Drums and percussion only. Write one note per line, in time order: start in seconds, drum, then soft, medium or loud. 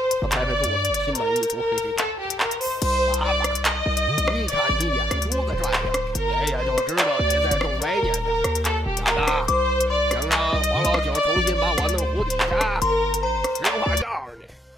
0.11 closed hi-hat medium
0.32 clap loud
0.32 closed hi-hat medium
0.64 closed hi-hat medium
0.85 closed hi-hat medium
0.94 closed hi-hat medium
1.15 closed hi-hat medium
1.36 closed hi-hat medium
1.43 closed hi-hat medium
1.50 closed hi-hat medium
1.78 closed hi-hat medium
1.98 clap medium
1.98 closed hi-hat medium
2.30 closed hi-hat medium
2.40 clap loud
2.51 closed hi-hat medium
2.61 open hi-hat medium
2.82 closed hi-hat medium
2.82 crash loud
3.14 closed hi-hat medium
3.44 cross-stick medium
3.44 closed hi-hat medium
3.55 closed hi-hat medium
3.65 clap loud
3.65 closed hi-hat medium
3.97 closed hi-hat medium
4.18 closed hi-hat medium
4.28 cross-stick loud
4.48 closed hi-hat medium
4.80 closed hi-hat medium
5.11 cross-stick medium
5.11 closed hi-hat medium
5.22 closed hi-hat medium
5.32 closed hi-hat medium
5.64 closed hi-hat medium
5.73 clap loud
5.94 cross-stick loud
5.94 closed hi-hat medium
6.15 closed hi-hat medium
6.47 closed hi-hat medium
6.78 cross-stick medium
6.78 closed hi-hat medium
6.89 closed hi-hat medium
6.98 clap loud
6.98 closed hi-hat medium
7.30 closed hi-hat medium
7.51 closed hi-hat medium
7.61 cross-stick loud
7.82 closed hi-hat medium
8.14 closed hi-hat medium
8.44 cross-stick medium
8.44 closed hi-hat medium
8.55 closed hi-hat medium
8.65 clap medium
8.65 closed hi-hat medium
8.97 closed hi-hat medium
9.07 clap loud
9.28 cross-stick loud
9.28 closed hi-hat medium
9.48 closed hi-hat medium
9.81 closed hi-hat medium
10.11 cross-stick medium
10.11 closed hi-hat medium
10.22 closed hi-hat medium
10.32 clap loud
10.32 closed hi-hat medium
10.64 closed hi-hat medium
10.85 closed hi-hat medium
10.94 cross-stick loud
11.15 closed hi-hat medium
11.47 closed hi-hat medium
11.78 cross-stick medium
11.78 closed hi-hat medium
11.89 closed hi-hat medium
11.98 closed hi-hat medium
12.30 closed hi-hat medium
12.40 clap loud
12.61 cross-stick loud
12.61 closed hi-hat medium
12.82 closed hi-hat medium
13.14 closed hi-hat medium
13.44 cross-stick medium
13.44 closed hi-hat medium
13.55 closed hi-hat medium
13.65 clap loud
13.65 closed hi-hat medium
13.97 closed hi-hat medium